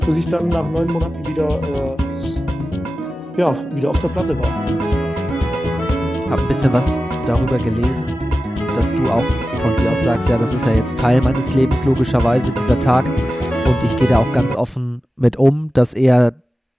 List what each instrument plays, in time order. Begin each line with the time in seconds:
0.01 clean electric guitar E2 B3, fingered electric bass E2, nylon-string guitar F#4, kick, cross-stick, closed hi-hat, low agogo, shekere
0.26 nylon-string guitar E4, clean electric guitar F#4, closed hi-hat, high conga, shekere
0.40 fingered electric bass G#2, nylon-string guitar E4, closed hi-hat
0.51 clean electric guitar B3, kick, cross-stick, closed hi-hat, low agogo, shekere
0.63 nylon-string guitar F#4, high conga
0.75 fingered electric bass C#2, clean electric guitar E3, nylon-string guitar E4, closed hi-hat, low conga, shekere
0.88 cross-stick, closed hi-hat, low agogo
1.00 fingered electric bass E2, clean electric guitar E2 C#4, muted nylon-string guitar stroke, kick, closed hi-hat, high conga, shekere
1.14 nylon-string guitar E4
1.24 clean electric guitar E4, cross-stick, closed hi-hat, low conga, low agogo, shekere
1.38 fingered electric bass E2, nylon-string guitar C#4, closed hi-hat
1.50 nylon-string guitar B3, clean electric guitar C#4, kick, closed hi-hat, shekere
1.61 cross-stick, high conga, low agogo
1.74 fingered electric bass G#1, clean electric guitar E3, nylon-string guitar F#4, closed hi-hat, low conga, shekere
1.86 closed hi-hat, high conga
1.99 fingered electric bass E2, clean electric guitar E2 E3 A3 C#4, nylon-string guitar C#4, kick, cross-stick, closed hi-hat, low agogo, shekere
2.03 clean electric guitar E4
2.23 nylon-string guitar E4, clean electric guitar E4, closed hi-hat, high conga, low conga, shekere
2.36 fingered electric bass C#3, nylon-string guitar E4, kick, closed hi-hat
2.48 muted clean electric guitar stroke, kick, cross-stick, closed hi-hat, low agogo, shekere
2.60 nylon-string guitar D#4, high conga
2.72 fingered electric bass F#2, clean electric guitar E3, nylon-string guitar C#4, closed hi-hat, low conga, shekere
2.85 cross-stick, closed hi-hat, low agogo
2.98 clean electric guitar E2 D#3 B3 C#4 F#4, nylon-string guitar D#4
3.09 nylon-string guitar F#4
3.21 clean electric guitar F#4
3.34 nylon-string guitar D#4
3.46 clean electric guitar B3, nylon-string guitar C#4
3.58 clean electric guitar C#4
3.69 clean electric guitar D#3, nylon-string guitar D#4
3.83 nylon-string guitar D#4
3.94 clean electric guitar E2, fingered electric bass E2, tonewheel organ B4 E5 G#5, muted nylon-string guitar stroke, kick, cross-stick, crash, low agogo, shekere
4.07 high conga
4.18 nylon-string guitar E4, closed hi-hat, low conga, shekere
4.31 fingered electric bass C#2, muted nylon-string guitar stroke
4.43 horn section B3 E4, trumpet B3, kick, cross-stick, low agogo, shekere
4.56 fingered electric bass G#2, nylon-string guitar F#4
4.67 clean electric guitar E3 G#3, nylon-string guitar E4, closed hi-hat, high conga, low conga, shekere
4.80 fingered electric bass G#2, horn section E4 G#4, trumpet E4, cross-stick, low agogo
4.91 fingered electric bass E2, clean electric guitar E2, nylon-string guitar C#4, tonewheel organ C#5 E5 B5, kick, shekere
5.05 nylon-string guitar E4
5.16 fingered electric bass F#2, cross-stick, closed hi-hat, low agogo, shekere
5.28 nylon-string guitar C#4, horn section G#4 B4, trumpet G#4, high conga
5.40 fingered electric bass B1, nylon-string guitar B3, kick, low conga, shekere
5.53 cross-stick, low agogo
5.64 fingered electric bass E2, clean electric guitar E3 B3, nylon-string guitar G#4, closed hi-hat, low conga, shekere
5.78 nylon-string guitar E4, horn section E4 A4, trumpet E4
5.89 fingered electric bass E2, clean electric guitar E2, nylon-string guitar C#4, kick, cross-stick, low agogo, shekere
6.02 high conga
6.14 nylon-string guitar E4, closed hi-hat, shekere
6.26 fingered electric bass F#2, trumpet E4, nylon-string guitar E4, horn section E4 G#4
6.38 kick, cross-stick, low agogo, shekere
6.50 fingered electric bass C#3, nylon-string guitar D#4
6.62 clean electric guitar E3 A3, nylon-string guitar C#4, horn section D#4 F#4, trumpet D#4, closed hi-hat, high conga, low conga, shekere
6.75 fingered electric bass C#3, cross-stick, low agogo
6.86 clean electric guitar E2, fingered electric bass E2, nylon-string guitar D#4, tonewheel organ D#5 B5, kick, shekere
7.11 fingered electric bass D#2, cross-stick, closed hi-hat, low agogo, shekere
7.23 nylon-string guitar D#4, high conga
7.35 fingered electric bass G#1, nylon-string guitar C#4, kick, low conga, shekere
7.47 cross-stick, low agogo
7.59 fingered electric bass E2, clean electric guitar D#3 B3, nylon-string guitar D#4, closed hi-hat, low conga, shekere
7.70 nylon-string guitar D#4
7.83 fingered electric bass E2, nylon-string guitar F#4, tonewheel organ E5 G#5, muted clean electric guitar stroke, kick, cross-stick, low agogo, shekere
7.96 high conga
8.07 nylon-string guitar E4, closed hi-hat, low conga, shekere
8.20 fingered electric bass C#2, nylon-string guitar E4
8.31 kick, cross-stick, low agogo, shekere
8.44 fingered electric bass G#2, nylon-string guitar F#4
8.56 clean electric guitar E3 G#3, nylon-string guitar E4, horn section E4 G#4, trumpet E4, closed hi-hat, high conga, low conga, shekere
8.68 fingered electric bass G#2, cross-stick, low agogo
8.80 clean electric guitar E2, fingered electric bass E2, nylon-string guitar C#4, horn section E4 G#4, tonewheel organ C#6, kick, shekere
8.84 trumpet E4
8.93 nylon-string guitar E4
9.04 fingered electric bass F#2, cross-stick, closed hi-hat, low agogo, shekere
9.17 nylon-string guitar C#4, horn section G#4 B4, high conga
9.21 trumpet G#4
9.29 fingered electric bass B1, nylon-string guitar B3, kick, low conga, shekere
9.41 cross-stick, low agogo
9.47 trumpet B4, horn section D#5
9.53 fingered electric bass E2, clean electric guitar E3 B3, nylon-string guitar F#4, trumpet A4, horn section A4 C#5, closed hi-hat, low conga, shekere
9.66 nylon-string guitar E4
9.77 clean electric guitar E2, fingered electric bass E2, nylon-string guitar C#4, tonewheel organ A5, kick, cross-stick, low agogo, shekere
9.90 high conga
10.02 nylon-string guitar E4, closed hi-hat, high conga, low conga, shekere
10.14 fingered electric bass F#2, horn section F#4 A4, trumpet F#4
10.26 kick, cross-stick, low agogo, shekere
10.38 fingered electric bass C#3, nylon-string guitar D#4
10.50 clean electric guitar E3 A3, nylon-string guitar C#4, trumpet E4, horn section E4 G#4, closed hi-hat, high conga, low conga, shekere
10.62 fingered electric bass C#3, cross-stick, low agogo
10.73 fingered electric bass E2, clean electric guitar E2 D#3 B3, nylon-string guitar D#4, horn section D#4 F#4, trumpet D#4, tonewheel organ D#5 B5, kick, high conga, shekere
10.77 clean electric guitar C#4
10.88 nylon-string guitar F#4
10.98 fingered electric bass D#2, cross-stick, closed hi-hat, low agogo, shekere
11.11 nylon-string guitar C#4, high conga
11.22 fingered electric bass G#1, nylon-string guitar C#4, kick, low conga, shekere
11.35 cross-stick, low agogo
11.46 fingered electric bass E2, clean electric guitar D#3 B3, nylon-string guitar D#4, closed hi-hat, low conga, shekere
11.60 nylon-string guitar D#4
11.71 fingered electric bass E2, clean electric guitar E2, nylon-string guitar F#4, tonewheel organ E5 G#5, kick, cross-stick, low agogo, shekere
11.83 high conga
11.95 nylon-string guitar E4, closed hi-hat, low conga, shekere
12.07 fingered electric bass C#2, nylon-string guitar E4
12.19 trumpet B3, horn section B3 E4, kick, cross-stick, low agogo, shekere
12.32 fingered electric bass G#2, nylon-string guitar F#4
12.44 clean electric guitar E3 G#3, nylon-string guitar E4, closed hi-hat, high conga, low conga, shekere
12.55 fingered electric bass G#2, trumpet E4, horn section E4 G#4, cross-stick, low agogo
12.68 clean electric guitar E2 E3 B3 C#4 E4, fingered electric bass E2, nylon-string guitar C#4, tonewheel organ B5 C#6, kick, shekere
12.81 nylon-string guitar E4
12.92 fingered electric bass F#2, cross-stick, closed hi-hat, low agogo
13.03 nylon-string guitar C#4, trumpet G#4, horn section G#4 B4, high conga
13.17 fingered electric bass B1, nylon-string guitar B3, kick, low conga, shekere
13.29 cross-stick, low agogo
13.40 fingered electric bass E2, clean electric guitar E3, nylon-string guitar F#4, closed hi-hat, low conga, shekere
13.44 clean electric guitar B3
13.51 nylon-string guitar E4, trumpet A4, horn section A4 C#5
13.65 clean electric guitar E2, fingered electric bass E2, tonewheel organ E5, muted nylon-string guitar stroke, kick, cross-stick, low agogo, shekere
13.79 high conga
13.90 nylon-string guitar E4, closed hi-hat, low conga, shekere
14.00 fingered electric bass F#2, nylon-string guitar E4, trumpet G#4, horn section G#4 B4
14.14 kick, cross-stick, low agogo, shekere
14.25 fingered electric bass C#3, nylon-string guitar D#4
14.35 clean electric guitar E3 A3, nylon-string guitar C#4, trumpet F#4, horn section F#4 B4, closed hi-hat, high conga, low conga, shekere
14.50 fingered electric bass C#3, cross-stick, low agogo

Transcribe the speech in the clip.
bis ich dann nach neun Monaten wieder, äh, ja, wieder auf der Platte war. Hab ein bisschen was darüber gelesen, dass du auch von dir aus sagst, ja, das ist ja jetzt Teil meines Lebens, logischerweise, dieser Tag. Und ich gehe da auch ganz offen mit um, dass eher